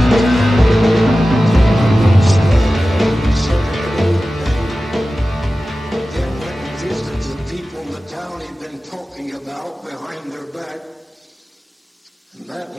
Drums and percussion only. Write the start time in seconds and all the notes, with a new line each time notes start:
0.11 snare, crash
0.34 crash
0.58 kick, snare
0.69 snare
0.82 snare
0.94 snare
1.06 high tom
1.18 high tom
1.31 high tom
1.43 mid tom
1.54 kick, mid tom
1.66 mid tom
1.78 mid tom
1.90 mid tom
2.02 mid tom
2.14 floor tom
2.26 floor tom
2.39 floor tom
2.51 kick, crash
2.75 ride
3.00 snare, ride
3.24 kick, ride
3.49 kick, ride
3.73 ride
3.98 snare, ride
4.22 ride
4.45 kick, ride
4.70 ride
4.93 snare, ride
5.18 kick, ride
5.43 kick, ride
5.67 ride
5.92 snare, ride
6.16 kick, ride
6.41 ride
6.65 ride
6.90 snare, ride
7.14 kick, ride
7.38 kick, ride
7.63 ride
7.87 snare, ride
8.11 ride
8.35 kick, ride
8.61 ride
8.84 snare, ride
9.08 kick, ride
9.33 kick, ride
9.58 ride
9.82 snare, ride
10.07 snare
10.18 floor tom